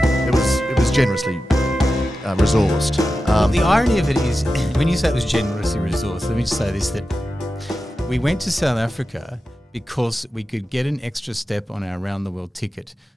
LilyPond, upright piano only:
<<
  \new Staff \with { instrumentName = "Upright piano" } { \time 4/4 \key d \dorian \tempo 4 = 102 <c c' e' g' b' c''>8 <c' e' g' b'>8 r16 <c' e' g' b' c''>8 r8. <c' e' g' b' c''>8 <c' e' g' b' c''>8 r8 | <d' f' a' c''>16 r16 <d' f' a' c''>16 r16 <d' f' a' c''>16 r16 <d' f' a' c''>16 r16 <d' f' a' d''>16 r16 <d' f' a' b'>16 r16 <d' f' a' b'>16 r16 <d' f' a' c''>16 r16 | <d' f' a' c''>16 r16 <d' f' a' d''>16 r16 <d' f' a' d''>16 r16 <d' f' a' c''>16 r16 <d' f' a' d''>16 r16 <d' f' a' c''>16 r16 <d' f' a' d''>16 r16 <d' f' a' b'>16 r16 | <d' f' g' b'>16 r16 <d' f' g' b'>16 r16 <d' f' g' b'>16 r16 <d' f' g' b'>16 r16 <d' f' g' b'>16 r16 <d' f' g' d''>16 r16 <d' f' g' b'>16 r16 <d' f' g' b'>16 r16 |
<d' f' g' b'>16 r16 <d' f' g' b'>16 r16 <d' f' g' b'>16 r16 <d' f' g' b'>16 r16 <d' f' g' b'>16 r16 <d' f' g' b'>16 r16 <d' f' g' d''>16 r16 <d' f' g' b'>16 r16 | }
  \new Staff \with { instrumentName = "Upright piano" } { \clef bass \time 4/4 \key d \dorian r1 | d4. r2 r8 | d4. r4. c'''4 | g,4. r2 r8 |
g,4. r2 r8 | }
>>